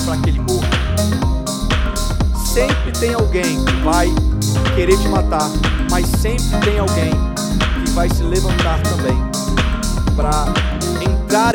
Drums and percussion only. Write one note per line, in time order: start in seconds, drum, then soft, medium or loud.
0.13 tambourine medium
0.24 kick loud
0.24 tambourine soft
0.48 open hi-hat medium
0.48 tambourine medium
0.63 kick medium
0.63 clap soft
0.63 tambourine medium
0.73 kick loud
0.73 cross-stick loud
0.73 clap loud
0.73 tambourine soft
0.97 open hi-hat medium
0.97 tambourine loud
1.12 cross-stick medium
1.12 tambourine medium
1.22 kick loud
1.22 tambourine soft
1.47 open hi-hat loud
1.47 tambourine medium
1.61 tambourine medium
1.71 kick loud
1.71 cross-stick loud
1.71 clap medium
1.96 open hi-hat medium
1.96 tambourine medium
2.10 kick medium
2.10 tambourine medium
2.20 kick loud
2.20 tambourine soft
2.45 open hi-hat medium
2.45 tambourine loud
2.60 tambourine medium
2.70 kick loud
2.70 cross-stick loud
2.70 clap medium
2.70 tambourine soft
2.94 open hi-hat medium
2.94 tambourine loud
3.09 cross-stick medium
3.09 tambourine medium
3.19 kick loud
3.19 tambourine soft
3.44 open hi-hat medium
3.44 tambourine medium
3.59 tambourine medium
3.68 kick loud
3.68 cross-stick loud
3.68 clap loud
3.68 tambourine soft
3.93 open hi-hat medium
3.93 tambourine medium
4.08 tambourine soft
4.17 kick loud
4.17 tambourine soft
4.42 open hi-hat medium
4.42 tambourine loud
4.56 kick medium
4.56 clap soft
4.56 tambourine medium
4.66 kick loud
4.66 cross-stick loud
4.66 clap medium
4.91 open hi-hat medium
4.91 tambourine loud
5.05 cross-stick medium
5.05 tambourine medium
5.15 kick loud
5.15 tambourine soft
5.15 high conga medium
5.40 open hi-hat medium
5.40 tambourine loud
5.55 tambourine medium
5.55 low conga loud
5.64 kick loud
5.64 cross-stick loud
5.64 clap loud
5.64 tambourine soft
5.64 high conga loud
5.89 open hi-hat medium
5.89 tambourine medium
5.89 high conga loud
6.04 kick medium
6.04 tambourine soft
6.13 kick loud
6.13 tambourine soft
6.13 high conga medium
6.13 low conga loud
6.28 high conga loud
6.38 open hi-hat medium
6.38 tambourine loud
6.53 tambourine soft
6.53 low conga loud
6.63 kick loud
6.63 cross-stick loud
6.63 clap loud
6.78 low conga loud
6.87 open hi-hat medium
6.87 tambourine medium
6.87 high conga medium
7.02 cross-stick medium
7.02 tambourine medium
7.12 kick loud
7.12 tambourine soft
7.12 high conga medium
7.37 open hi-hat medium
7.37 tambourine medium
7.51 tambourine medium
7.51 low conga loud
7.61 kick loud
7.61 cross-stick loud
7.61 clap loud
7.61 tambourine soft
7.61 high conga loud
7.86 open hi-hat medium
7.86 tambourine medium
7.86 high conga medium
8.00 tambourine soft
8.11 kick loud
8.11 tambourine soft
8.35 open hi-hat medium
8.35 tambourine medium
8.49 kick medium
8.49 clap soft
8.49 tambourine medium
8.49 low conga medium
8.59 kick loud
8.59 cross-stick loud
8.59 clap loud
8.59 tambourine soft
8.84 open hi-hat medium
8.84 tambourine loud
8.84 high conga medium
8.84 low conga medium
8.99 cross-stick medium
8.99 tambourine medium
9.08 kick loud
9.08 tambourine soft
9.08 high conga medium
9.33 open hi-hat medium
9.33 tambourine medium
9.47 tambourine soft
9.47 low conga loud
9.58 kick loud
9.58 cross-stick loud
9.58 clap loud
9.58 tambourine soft
9.58 high conga loud
9.82 open hi-hat medium
9.82 tambourine medium
9.82 high conga medium
9.97 kick medium
9.97 tambourine soft
10.07 kick loud
10.07 tambourine soft
10.07 high conga medium
10.07 low conga loud
10.22 high conga loud
10.32 open hi-hat medium
10.32 tambourine medium
10.47 tambourine soft
10.47 low conga loud
10.56 kick loud
10.56 cross-stick loud
10.56 clap loud
10.56 tambourine soft
10.72 low conga loud
10.81 open hi-hat medium
10.81 tambourine loud
10.81 high conga medium
10.96 cross-stick medium
10.96 tambourine soft
11.06 kick loud
11.06 tambourine soft
11.06 high conga medium
11.30 open hi-hat medium
11.30 tambourine medium
11.45 tambourine soft
11.45 low conga loud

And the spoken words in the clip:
para que ele morra. Sempre tem alguém que vai querer te matar, mas sempre tem alguém que vai se levantar também para entrar